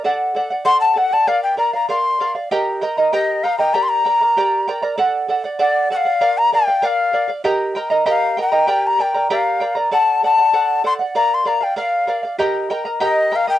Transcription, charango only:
X:1
M:2/4
L:1/16
Q:1/4=97
K:Dphr
V:1 name="Charango"
[Ad^f]2 [Adf] [df] [Adf]2 [Adf] [df] | [Bdf]2 [Bdf] [df] [Bdf]2 [Bdf] [df] | [GBegb]2 [Begb] [Beb] [GBegb]2 [Begb] [Beb] | [GBdgb]2 [Bdgb] [Bdb] [GBdgb]2 [Bdgb] [Bdb] |
[Ad^f]2 [Adf] [df] [Adf]2 [Adf] [df] | [Bdf]2 [Bdf] [df] [Bdf]2 [Bdf] [df] | [GBegb]2 [Begb] [Beb] [GBegb]2 [Begb] [Beb] | [GBdgb]2 [Bdgb] [Bdb] [GBdgb]2 [Bdgb] [Bdb] |
[Ad^f]2 [Adf] [df] [Adf]2 [Adf] [df] | [Bdf]2 [Bdf] [df] [Bdf]2 [Bdf] [df] | [GBegb]2 [Begb] [Beb] [GBegb]2 [Begb] [Beb] |]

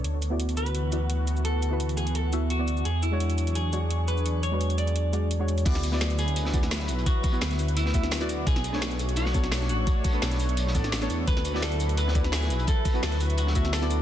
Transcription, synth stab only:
X:1
M:4/4
L:1/16
Q:1/4=171
K:Dlyd
V:1 name="Synth stab"
z3 [B,EFd]6- [B,EFd] [B,EFd] z4 z | z3 [B,EFB]6- [B,EFB] [B,EFe]3 [B,EFd]3 | z3 [G,DFc]6- [G,DFc] [G,DFc] z4 z | z3 [G,DFB]6- [G,DFB] [G,DFd]3 [G,DFc]3 |
[B,EFd]3 [B,EFd]6- [B,EFd] [B,EFd] z4 z | z3 [B,EFB]6- [B,EFB] [B,EFe]3 [B,EFd]3 | z3 [A,B,Dc]6- [A,B,Dc] [B,DAc] z4 z | z3 [B,DAB]6- [B,DAB] [B,DAd]3 [B,DAc]3 |
z3 [B,EFd]6- [B,EFd] [B,EFd] z4 z | z3 [B,EFB]6- [B,EFB] [B,EFe]3 [B,EFd]3 |]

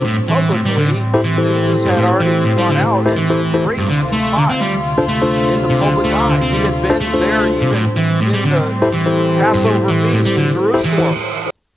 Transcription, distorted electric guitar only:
X:1
M:4/4
L:1/16
Q:"Swing 16ths" 1/4=125
K:Aphr
V:1 name="Distorted electric guitar" clef=bass
A,, z E,2 A,, G, D, z3 E,4 z G,, | A,, z E,2 A,, G, D, z3 E,4 z G,, | D, z A,2 D, C G, z3 A,4 z C, | D, z A,2 D, C G, z3 A,4 z C, |
A,, z E,2 A,, G, D, z3 E,4 z G,, | A,, z E,2 A,, G, D, z3 E,2 z4 |]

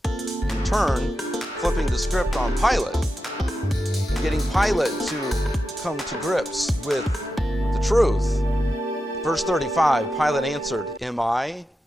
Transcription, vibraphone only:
X:1
M:4/4
L:1/16
Q:"Swing 16ths" 1/4=131
K:Gdor
V:1 name="Vibraphone"
[FA]2 z [FA]2 z2 [FA]2 z [DF]2 z [FA]2 z | [FA] z3 [DF]2 z6 z [CE]2 z | [FA]2 z [FA]2 z2 [FA]2 z [DF]2 z [FA]2 z | z16 |
B16- | B16 |]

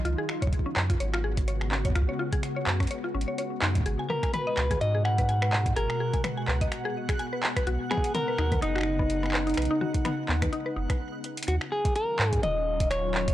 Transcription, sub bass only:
X:1
M:4/4
L:1/8
Q:"Swing 16ths" 1/4=126
K:Ebm
V:1 name="Sub bass" clef=bass
D,, z2 G,, A,,,4 | D,, z2 G,, z A,,, z G,, | A,,, z2 D,, A,,4 | A,,, z2 D,, z4 |
=B,,, z2 ^D,, ^F,,,4 | =B,,, z2 ^D,, z ^F,,, z2 | E,, z2 A,, E,,,4 |]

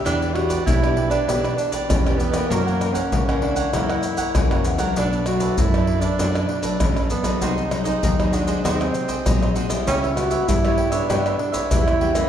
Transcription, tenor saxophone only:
X:1
M:4/4
L:1/16
Q:1/4=98
K:Bm
V:1 name="Tenor saxophone"
D2 F2 E3 D3 D2 C2 B,2 | ^A,3 C3 D2 E6 z2 | D2 F2 E3 D3 D2 C2 B,2 | ^D3 D3 =D2 ^B,6 z2 |
C2 F2 E3 D3 D2 E4 |]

